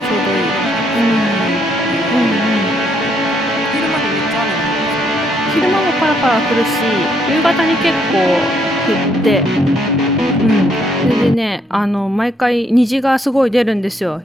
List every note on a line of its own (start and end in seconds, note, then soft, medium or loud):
0.02 0.09 B3 medium
0.02 0.10 D4 medium
0.11 0.18 B3 medium
0.11 0.18 D4 medium
0.19 0.25 B3 medium
0.19 0.26 D4 medium
0.25 0.33 B3 medium
0.25 0.34 D4 medium
0.34 0.41 B3 medium
0.34 0.41 D4 medium
0.41 0.49 B3 medium
0.41 0.49 D4 loud
0.50 0.57 B3 medium
0.50 0.57 D4 medium
0.57 0.64 B3 medium
0.57 0.65 D4 medium
0.65 0.72 A3 loud
0.65 0.73 C#4 loud
0.73 0.79 A3 medium
0.73 0.80 C#4 medium
0.80 0.87 A3 medium
0.80 0.88 C#4 medium
0.87 0.94 A3 medium
0.87 0.95 C#4 medium
0.94 1.02 A3 medium
0.94 1.02 C#4 medium
1.02 1.09 A3 medium
1.02 1.09 C#4 medium
1.10 1.17 A3 medium
1.10 1.16 C#4 medium
1.17 1.24 A3 medium
1.17 1.24 C#4 medium
1.25 1.32 A3 medium
1.25 1.32 C#4 medium
1.32 1.39 A3 medium
1.32 1.39 C#4 medium
1.39 1.47 A3 medium
1.39 1.47 C#4 medium
1.48 1.55 C#4 medium
1.48 1.55 E4 loud
1.55 1.63 C#4 medium
1.55 1.63 E4 medium
1.63 1.71 C#4 medium
1.63 1.70 E4 medium
1.70 1.79 C#4 medium
1.70 1.77 E4 medium
1.79 1.85 C#4 medium
1.79 1.85 E4 medium
1.85 1.91 C#4 medium
1.85 1.92 E4 medium
1.91 1.99 C#4 medium
1.91 2.00 E4 loud
2.02 2.08 C#4 medium
2.02 2.08 E4 medium
2.08 2.16 C#4 medium
2.08 2.15 E4 medium
2.15 2.23 C#4 medium
2.15 2.23 E4 medium
2.23 2.31 C#4 medium
2.23 2.31 E4 medium
2.31 2.38 A3 medium
2.31 2.40 C#4 loud
2.39 2.46 A3 medium
2.39 2.47 C#4 medium
2.46 2.54 A3 medium
2.46 2.55 C#4 medium
2.55 2.63 A3 medium
2.55 2.62 C#4 medium
2.63 2.71 A3 medium
2.63 2.71 C#4 medium
2.71 2.78 A3 medium
2.71 2.79 C#4 medium
2.78 2.85 A3 medium
2.78 2.86 C#4 medium
2.86 2.92 A3 medium
2.86 2.94 C#4 medium
2.93 3.00 A3 medium
2.93 3.02 C#4 medium
3.01 3.09 A3 medium
3.01 3.10 C#4 medium
3.09 3.17 A3 medium
3.09 3.17 C#4 medium
3.17 3.25 A3 medium
3.17 3.26 C#4 medium
3.25 3.33 A3 medium
3.25 3.34 C#4 medium
3.33 3.40 A3 medium
3.33 3.42 C#4 medium
3.40 3.48 A3 medium
3.40 3.49 C#4 medium
3.48 3.56 A3 medium
3.48 3.56 C#4 medium
3.57 3.64 A3 medium
3.57 3.65 C#4 medium
3.64 3.72 A3 medium
3.64 3.73 C#4 medium
3.73 3.80 A3 medium
3.73 3.80 C#4 medium
3.80 3.87 A3 medium
3.80 3.89 C#4 medium
3.87 3.95 A3 medium
3.87 3.97 C#4 medium
3.96 4.04 A3 loud
3.96 4.04 D4 loud
4.04 4.11 A3 medium
4.04 4.12 D4 medium
4.11 4.19 A3 medium
4.11 4.20 D4 medium
4.20 4.26 A3 medium
4.20 4.28 D4 medium
4.26 4.34 A3 medium
4.26 4.36 D4 medium
4.34 4.41 A3 medium
4.34 4.45 D4 medium
4.42 4.49 A3 loud
4.42 4.52 D4 medium
4.49 4.56 A3 medium
4.49 4.59 D4 medium
4.57 4.64 A3 medium
4.57 4.67 D4 medium
4.65 4.72 A3 medium
4.65 4.75 D4 medium
4.72 4.79 A3 medium
4.72 4.82 D4 medium
4.80 4.87 A3 medium
4.80 4.90 D4 medium
4.87 4.93 A3 medium
4.87 4.98 D4 medium
4.93 5.01 A3 medium
4.98 5.08 A3 medium
4.98 5.05 D4 medium
5.06 5.16 A3 medium
5.06 5.13 D4 medium
5.14 5.25 A3 loud
5.14 5.22 D4 medium
5.22 5.32 A3 medium
5.22 5.29 D4 medium
5.30 5.39 A3 medium
5.30 5.37 D4 medium
5.37 5.47 A3 medium
5.37 5.45 D4 medium
5.46 5.55 A3 medium
5.46 5.52 D4 medium
5.53 5.61 A3 medium
5.53 5.60 D4 medium
5.61 5.68 B3 medium
5.61 5.69 D4 loud
5.68 5.76 B3 medium
5.68 5.77 D4 medium
5.76 5.83 B3 medium
5.76 5.84 D4 medium
5.84 5.91 B3 medium
5.84 5.92 D4 medium
5.92 5.99 B3 medium
5.92 6.00 D4 medium
6.00 6.07 B3 medium
6.00 6.08 D4 medium
6.08 6.14 B3 medium
6.08 6.14 D4 medium
6.15 6.21 B3 medium
6.15 6.21 D4 medium
6.22 6.28 B3 medium
6.22 6.29 D4 loud
6.29 6.36 B3 medium
6.29 6.37 D4 medium
6.36 6.44 B3 medium
6.36 6.45 D4 loud
6.44 6.51 B3 medium
6.44 6.53 D4 medium
6.52 6.58 B3 medium
6.52 6.60 D4 medium
6.59 6.66 B3 medium
6.59 6.68 D4 medium
6.67 6.74 B3 medium
6.67 6.75 D4 medium
6.74 6.81 B3 medium
6.74 6.83 D4 medium
6.81 6.89 B3 medium
6.81 6.89 D4 medium
6.90 6.97 B3 medium
6.90 6.97 D4 medium
6.97 7.04 B3 medium
6.97 7.05 D4 medium
7.04 7.12 B3 medium
7.04 7.13 D4 medium
7.12 7.19 B3 medium
7.12 7.20 D4 medium
7.20 7.27 B3 medium
7.20 7.28 D4 medium
7.28 7.35 A3 medium
7.28 7.37 C#4 loud
7.36 7.43 A3 medium
7.36 7.45 C#4 medium
7.44 7.50 A3 medium
7.44 7.53 C#4 medium
7.50 7.58 A3 medium
7.50 7.62 C#4 medium
7.58 7.66 A3 medium
7.58 7.69 C#4 medium
7.66 7.73 A3 medium
7.66 7.76 C#4 medium
7.73 7.80 A3 medium
7.73 7.85 C#4 medium
7.80 7.88 A3 medium
7.86 7.96 A3 medium
7.86 7.94 C#4 medium
7.94 8.03 A3 medium
7.94 8.01 C#4 medium
8.01 8.11 A3 medium
8.01 8.09 C#4 medium
8.11 8.19 C#4 medium
8.11 8.19 E4 loud
8.19 8.25 C#4 medium
8.19 8.26 E4 medium
8.26 8.33 C#4 medium
8.26 8.33 E4 medium
8.33 8.41 C#4 medium
8.33 8.41 E4 medium
8.41 8.48 C#4 medium
8.41 8.49 E4 loud
8.48 8.55 C#4 medium
8.48 8.56 E4 medium
8.56 8.63 C#4 medium
8.56 8.64 E4 medium
8.63 8.71 C#4 medium
8.63 8.71 E4 medium
8.71 8.78 C#4 medium
8.71 8.79 E4 medium
8.78 8.86 C#4 medium
8.78 8.86 E4 medium
8.86 8.95 C#4 medium
8.86 8.94 E4 medium
8.95 9.04 F#2 loud
8.95 9.04 C#3 loud
9.05 9.13 F#2 medium
9.05 9.13 C#3 medium
9.14 9.23 F#2 medium
9.14 9.24 C#3 medium
9.24 9.34 F#2 medium
9.24 9.35 C#3 medium
9.36 9.46 F#2 medium
9.36 9.45 C#3 medium
9.46 9.55 B2 medium
9.46 9.55 F#3 loud
9.56 9.65 F#2 medium
9.56 9.66 C#3 medium
9.67 9.77 F#2 medium
9.67 9.75 C#3 medium
9.76 9.86 C#3 medium
9.76 9.87 G#3 loud
9.87 9.97 F#2 medium
9.87 9.97 C#3 medium
9.99 10.06 F#2 medium
9.99 10.07 C#3 loud
10.08 10.18 F#2 medium
10.08 10.18 C#3 medium
10.19 10.28 E3 loud
10.19 10.28 B3 loud
10.30 10.38 F#2 medium
10.30 10.38 C#3 medium
10.39 10.48 F#2 medium
10.39 10.48 C#3 medium
10.49 10.59 F#2 medium
10.49 10.59 C#3 medium
10.60 10.70 F#2 medium
10.60 10.70 C#3 medium
10.70 10.80 D3 medium
10.70 10.80 A3 loud
10.81 10.99 F#2 medium
10.81 11.00 C#3 loud
10.81 11.01 F#3 loud
11.01 11.11 F#2 medium
11.01 11.09 C#3 medium
11.10 11.21 C#3 loud
11.10 11.21 G#3 medium
11.22 11.35 F#2 medium
11.22 11.35 C#3 medium